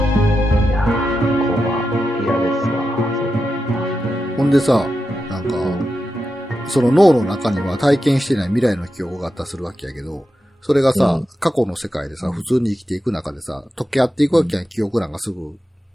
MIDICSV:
0, 0, Header, 1, 11, 480
1, 0, Start_track
1, 0, Key_signature, -5, "minor"
1, 0, Tempo, 705882
1, 583, Time_signature, 4, 2, 24, 8
1, 8732, End_track
2, 0, Start_track
2, 0, Title_t, "Felt piano"
2, 0, Program_c, 0, 0
2, 0, Control_c, 0, 64, 127
2, 0, Note_on_c, 0, 84, 40
2, 558, Note_off_c, 0, 84, 0
2, 595, Control_c, 0, 64, 0
2, 718, Control_c, 0, 64, 127
2, 1544, Note_on_c, 0, 73, 30
2, 1545, Note_on_c, 0, 85, 45
2, 2515, Control_c, 0, 64, 0
2, 2607, Control_c, 0, 64, 127
2, 2956, Note_off_c, 0, 73, 0
2, 2957, Note_off_c, 0, 85, 0
2, 4424, Note_on_c, 0, 94, 38
2, 4436, Control_c, 0, 64, 0
2, 4546, Control_c, 0, 64, 127
2, 5135, Note_off_c, 0, 94, 0
2, 5145, Note_on_c, 0, 94, 41
2, 5146, Note_on_c, 0, 82, 32
2, 6354, Control_c, 0, 64, 0
2, 6476, Control_c, 0, 64, 127
2, 6557, Note_off_c, 0, 82, 0
2, 6557, Note_off_c, 0, 94, 0
2, 7797, Note_on_c, 0, 92, 34
2, 8243, Note_off_c, 0, 92, 0
2, 8276, Control_c, 0, 64, 0
2, 8732, End_track
3, 0, Start_track
3, 0, Title_t, "Violin section"
3, 0, Program_c, 1, 48
3, 0, Note_on_c, 1, 80, 44
3, 421, Note_off_c, 1, 80, 0
3, 8732, End_track
4, 0, Start_track
4, 0, Title_t, "Violin section"
4, 0, Program_c, 2, 48
4, 0, Note_on_c, 2, 72, 54
4, 449, Note_off_c, 2, 72, 0
4, 8732, End_track
5, 0, Start_track
5, 0, Title_t, "French horn section"
5, 0, Program_c, 3, 60
5, 0, Note_on_c, 3, 60, 51
5, 0, Note_on_c, 3, 63, 53
5, 338, Note_off_c, 3, 60, 0
5, 338, Note_off_c, 3, 63, 0
5, 8732, End_track
6, 0, Start_track
6, 0, Title_t, "Synth pluck"
6, 0, Program_c, 4, 84
6, 106, Note_on_c, 4, 68, 52
6, 249, Note_off_c, 4, 68, 0
6, 344, Note_on_c, 4, 68, 51
6, 488, Note_off_c, 4, 68, 0
6, 586, Note_on_c, 4, 58, 78
6, 729, Note_off_c, 4, 58, 0
6, 825, Note_on_c, 4, 61, 58
6, 968, Note_off_c, 4, 61, 0
6, 1067, Note_on_c, 4, 65, 50
6, 1210, Note_off_c, 4, 65, 0
6, 1304, Note_on_c, 4, 70, 52
6, 1448, Note_off_c, 4, 70, 0
6, 1542, Note_on_c, 4, 58, 71
6, 1686, Note_off_c, 4, 58, 0
6, 1783, Note_on_c, 4, 70, 52
6, 1927, Note_off_c, 4, 70, 0
6, 2024, Note_on_c, 4, 65, 52
6, 2168, Note_off_c, 4, 65, 0
6, 2263, Note_on_c, 4, 61, 49
6, 2407, Note_off_c, 4, 61, 0
6, 2504, Note_on_c, 4, 54, 73
6, 2648, Note_off_c, 4, 54, 0
6, 2741, Note_on_c, 4, 58, 51
6, 2886, Note_off_c, 4, 58, 0
6, 2984, Note_on_c, 4, 61, 50
6, 3128, Note_off_c, 4, 61, 0
6, 3221, Note_on_c, 4, 66, 47
6, 3365, Note_off_c, 4, 66, 0
6, 3462, Note_on_c, 4, 54, 68
6, 3607, Note_off_c, 4, 54, 0
6, 3703, Note_on_c, 4, 66, 47
6, 3847, Note_off_c, 4, 66, 0
6, 3943, Note_on_c, 4, 61, 51
6, 4087, Note_off_c, 4, 61, 0
6, 4181, Note_on_c, 4, 58, 54
6, 4325, Note_off_c, 4, 58, 0
6, 4424, Note_on_c, 4, 58, 73
6, 4568, Note_off_c, 4, 58, 0
6, 4664, Note_on_c, 4, 61, 54
6, 4808, Note_off_c, 4, 61, 0
6, 4905, Note_on_c, 4, 65, 51
6, 5049, Note_off_c, 4, 65, 0
6, 5146, Note_on_c, 4, 70, 50
6, 5289, Note_off_c, 4, 70, 0
6, 5389, Note_on_c, 4, 58, 78
6, 5531, Note_off_c, 4, 58, 0
6, 5626, Note_on_c, 4, 70, 47
6, 5769, Note_off_c, 4, 70, 0
6, 5867, Note_on_c, 4, 65, 47
6, 6009, Note_off_c, 4, 65, 0
6, 6102, Note_on_c, 4, 61, 48
6, 6246, Note_off_c, 4, 61, 0
6, 6344, Note_on_c, 4, 56, 72
6, 6488, Note_off_c, 4, 56, 0
6, 6587, Note_on_c, 4, 60, 52
6, 6730, Note_off_c, 4, 60, 0
6, 6829, Note_on_c, 4, 63, 53
6, 6971, Note_off_c, 4, 63, 0
6, 7067, Note_on_c, 4, 68, 49
6, 7210, Note_off_c, 4, 68, 0
6, 7304, Note_on_c, 4, 56, 70
6, 7448, Note_off_c, 4, 56, 0
6, 7546, Note_on_c, 4, 68, 50
6, 7689, Note_off_c, 4, 68, 0
6, 7787, Note_on_c, 4, 63, 45
6, 7930, Note_off_c, 4, 63, 0
6, 8028, Note_on_c, 4, 60, 43
6, 8170, Note_off_c, 4, 60, 0
6, 8732, End_track
7, 0, Start_track
7, 0, Title_t, "Viola section"
7, 0, Program_c, 5, 48
7, 107, Note_on_c, 5, 56, 34
7, 161, Note_off_c, 5, 56, 0
7, 346, Note_on_c, 5, 60, 35
7, 400, Note_off_c, 5, 60, 0
7, 582, Note_on_c, 5, 61, 47
7, 584, Note_on_c, 5, 65, 44
7, 818, Note_off_c, 5, 61, 0
7, 818, Note_off_c, 5, 65, 0
7, 825, Note_on_c, 5, 61, 40
7, 827, Note_on_c, 5, 65, 38
7, 1055, Note_off_c, 5, 61, 0
7, 1056, Note_off_c, 5, 65, 0
7, 1064, Note_on_c, 5, 61, 43
7, 1064, Note_on_c, 5, 65, 45
7, 1298, Note_off_c, 5, 61, 0
7, 1299, Note_off_c, 5, 65, 0
7, 1307, Note_on_c, 5, 65, 38
7, 1309, Note_on_c, 5, 61, 39
7, 1539, Note_off_c, 5, 61, 0
7, 1540, Note_off_c, 5, 65, 0
7, 1547, Note_on_c, 5, 61, 43
7, 1547, Note_on_c, 5, 65, 39
7, 1780, Note_off_c, 5, 61, 0
7, 1780, Note_off_c, 5, 65, 0
7, 1788, Note_on_c, 5, 65, 36
7, 1790, Note_on_c, 5, 61, 38
7, 2021, Note_off_c, 5, 65, 0
7, 2022, Note_off_c, 5, 61, 0
7, 2029, Note_on_c, 5, 61, 42
7, 2029, Note_on_c, 5, 65, 39
7, 2260, Note_off_c, 5, 65, 0
7, 2261, Note_off_c, 5, 61, 0
7, 2268, Note_on_c, 5, 61, 41
7, 2268, Note_on_c, 5, 65, 40
7, 2500, Note_off_c, 5, 65, 0
7, 2501, Note_off_c, 5, 61, 0
7, 2511, Note_on_c, 5, 61, 45
7, 2511, Note_on_c, 5, 66, 49
7, 2738, Note_off_c, 5, 66, 0
7, 2739, Note_off_c, 5, 61, 0
7, 2746, Note_on_c, 5, 66, 37
7, 2747, Note_on_c, 5, 61, 38
7, 2980, Note_off_c, 5, 61, 0
7, 2980, Note_off_c, 5, 66, 0
7, 2990, Note_on_c, 5, 61, 44
7, 2991, Note_on_c, 5, 66, 43
7, 3222, Note_off_c, 5, 61, 0
7, 3222, Note_off_c, 5, 66, 0
7, 3229, Note_on_c, 5, 61, 41
7, 3230, Note_on_c, 5, 66, 45
7, 3461, Note_off_c, 5, 61, 0
7, 3462, Note_off_c, 5, 66, 0
7, 3469, Note_on_c, 5, 61, 41
7, 3469, Note_on_c, 5, 66, 41
7, 3701, Note_off_c, 5, 61, 0
7, 3701, Note_off_c, 5, 66, 0
7, 3708, Note_on_c, 5, 61, 40
7, 3709, Note_on_c, 5, 66, 40
7, 3937, Note_off_c, 5, 66, 0
7, 3938, Note_off_c, 5, 61, 0
7, 3945, Note_on_c, 5, 66, 45
7, 3946, Note_on_c, 5, 61, 46
7, 4179, Note_off_c, 5, 66, 0
7, 4180, Note_off_c, 5, 61, 0
7, 4190, Note_on_c, 5, 61, 41
7, 4191, Note_on_c, 5, 66, 43
7, 4419, Note_off_c, 5, 61, 0
7, 4422, Note_off_c, 5, 66, 0
7, 4425, Note_on_c, 5, 65, 48
7, 4427, Note_on_c, 5, 61, 51
7, 4659, Note_off_c, 5, 65, 0
7, 4660, Note_off_c, 5, 61, 0
7, 4668, Note_on_c, 5, 65, 41
7, 4671, Note_on_c, 5, 61, 41
7, 4901, Note_off_c, 5, 65, 0
7, 4902, Note_off_c, 5, 61, 0
7, 4910, Note_on_c, 5, 61, 47
7, 4910, Note_on_c, 5, 65, 48
7, 5140, Note_off_c, 5, 61, 0
7, 5140, Note_off_c, 5, 65, 0
7, 5148, Note_on_c, 5, 61, 41
7, 5148, Note_on_c, 5, 65, 43
7, 5381, Note_off_c, 5, 61, 0
7, 5381, Note_off_c, 5, 65, 0
7, 5388, Note_on_c, 5, 61, 44
7, 5388, Note_on_c, 5, 65, 46
7, 5618, Note_off_c, 5, 65, 0
7, 5621, Note_off_c, 5, 61, 0
7, 5627, Note_on_c, 5, 65, 42
7, 5629, Note_on_c, 5, 61, 45
7, 5860, Note_off_c, 5, 65, 0
7, 5861, Note_off_c, 5, 61, 0
7, 5867, Note_on_c, 5, 65, 42
7, 5869, Note_on_c, 5, 61, 45
7, 6098, Note_off_c, 5, 61, 0
7, 6100, Note_off_c, 5, 65, 0
7, 6106, Note_on_c, 5, 61, 43
7, 6108, Note_on_c, 5, 65, 42
7, 6340, Note_off_c, 5, 61, 0
7, 6340, Note_off_c, 5, 65, 0
7, 6345, Note_on_c, 5, 60, 49
7, 6345, Note_on_c, 5, 68, 51
7, 6579, Note_off_c, 5, 60, 0
7, 6579, Note_off_c, 5, 68, 0
7, 6590, Note_on_c, 5, 60, 43
7, 6592, Note_on_c, 5, 68, 42
7, 6822, Note_off_c, 5, 60, 0
7, 6823, Note_off_c, 5, 68, 0
7, 6829, Note_on_c, 5, 68, 46
7, 6831, Note_on_c, 5, 60, 44
7, 7061, Note_off_c, 5, 68, 0
7, 7062, Note_off_c, 5, 60, 0
7, 7071, Note_on_c, 5, 60, 41
7, 7072, Note_on_c, 5, 68, 40
7, 7300, Note_off_c, 5, 60, 0
7, 7302, Note_off_c, 5, 68, 0
7, 7308, Note_on_c, 5, 60, 43
7, 7311, Note_on_c, 5, 68, 41
7, 7541, Note_off_c, 5, 60, 0
7, 7542, Note_off_c, 5, 68, 0
7, 7549, Note_on_c, 5, 60, 34
7, 7549, Note_on_c, 5, 68, 34
7, 7776, Note_off_c, 5, 68, 0
7, 7778, Note_off_c, 5, 60, 0
7, 7784, Note_on_c, 5, 68, 37
7, 7786, Note_on_c, 5, 60, 36
7, 8017, Note_off_c, 5, 60, 0
7, 8017, Note_off_c, 5, 68, 0
7, 8025, Note_on_c, 5, 60, 29
7, 8025, Note_on_c, 5, 68, 31
7, 8259, Note_off_c, 5, 60, 0
7, 8259, Note_off_c, 5, 68, 0
7, 8732, End_track
8, 0, Start_track
8, 0, Title_t, "Cello section"
8, 0, Program_c, 6, 48
8, 106, Note_on_c, 6, 44, 29
8, 160, Note_off_c, 6, 44, 0
8, 347, Note_on_c, 6, 44, 33
8, 402, Note_off_c, 6, 44, 0
8, 586, Note_on_c, 6, 46, 51
8, 641, Note_off_c, 6, 46, 0
8, 825, Note_on_c, 6, 46, 43
8, 879, Note_off_c, 6, 46, 0
8, 1064, Note_on_c, 6, 46, 49
8, 1119, Note_off_c, 6, 46, 0
8, 1306, Note_on_c, 6, 46, 40
8, 1361, Note_off_c, 6, 46, 0
8, 1545, Note_on_c, 6, 46, 45
8, 1599, Note_off_c, 6, 46, 0
8, 1786, Note_on_c, 6, 46, 46
8, 1841, Note_off_c, 6, 46, 0
8, 2026, Note_on_c, 6, 46, 45
8, 2081, Note_off_c, 6, 46, 0
8, 2266, Note_on_c, 6, 46, 49
8, 2321, Note_off_c, 6, 46, 0
8, 2505, Note_on_c, 6, 46, 54
8, 2559, Note_off_c, 6, 46, 0
8, 2746, Note_on_c, 6, 46, 44
8, 2800, Note_off_c, 6, 46, 0
8, 2985, Note_on_c, 6, 46, 47
8, 3039, Note_off_c, 6, 46, 0
8, 3225, Note_on_c, 6, 46, 42
8, 3279, Note_off_c, 6, 46, 0
8, 3462, Note_on_c, 6, 46, 49
8, 3516, Note_off_c, 6, 46, 0
8, 3701, Note_on_c, 6, 46, 50
8, 3756, Note_off_c, 6, 46, 0
8, 3942, Note_on_c, 6, 46, 50
8, 3997, Note_off_c, 6, 46, 0
8, 4182, Note_on_c, 6, 46, 47
8, 4237, Note_off_c, 6, 46, 0
8, 4421, Note_on_c, 6, 46, 53
8, 4476, Note_off_c, 6, 46, 0
8, 4663, Note_on_c, 6, 46, 48
8, 4718, Note_off_c, 6, 46, 0
8, 4901, Note_on_c, 6, 46, 54
8, 4955, Note_off_c, 6, 46, 0
8, 5141, Note_on_c, 6, 46, 49
8, 5195, Note_off_c, 6, 46, 0
8, 5381, Note_on_c, 6, 46, 51
8, 5435, Note_off_c, 6, 46, 0
8, 5621, Note_on_c, 6, 46, 53
8, 5676, Note_off_c, 6, 46, 0
8, 5864, Note_on_c, 6, 46, 51
8, 5918, Note_off_c, 6, 46, 0
8, 6107, Note_on_c, 6, 46, 50
8, 6162, Note_off_c, 6, 46, 0
8, 6347, Note_on_c, 6, 44, 53
8, 6401, Note_off_c, 6, 44, 0
8, 6585, Note_on_c, 6, 44, 47
8, 6639, Note_off_c, 6, 44, 0
8, 6826, Note_on_c, 6, 44, 47
8, 6880, Note_off_c, 6, 44, 0
8, 7068, Note_on_c, 6, 44, 42
8, 7122, Note_off_c, 6, 44, 0
8, 7306, Note_on_c, 6, 44, 45
8, 7361, Note_off_c, 6, 44, 0
8, 7547, Note_on_c, 6, 44, 42
8, 7602, Note_off_c, 6, 44, 0
8, 7787, Note_on_c, 6, 44, 38
8, 7841, Note_off_c, 6, 44, 0
8, 8027, Note_on_c, 6, 44, 38
8, 8081, Note_off_c, 6, 44, 0
8, 8732, End_track
9, 0, Start_track
9, 0, Title_t, "Double bass section"
9, 0, Program_c, 7, 48
9, 104, Note_on_c, 7, 32, 33
9, 158, Note_off_c, 7, 32, 0
9, 346, Note_on_c, 7, 32, 34
9, 400, Note_off_c, 7, 32, 0
9, 8732, End_track
10, 0, Start_track
10, 0, Title_t, "Sub bass"
10, 0, Program_c, 8, 38
10, 0, Note_on_c, 8, 32, 67
10, 585, Note_off_c, 8, 32, 0
10, 8732, End_track
11, 0, Start_track
11, 0, Title_t, "Taiko and cinematic ensemble drums"
11, 107, Note_on_c, 9, 48, 77
11, 175, Note_off_c, 9, 48, 0
11, 347, Note_on_c, 9, 43, 70
11, 415, Note_off_c, 9, 43, 0
11, 8732, End_track
0, 0, End_of_file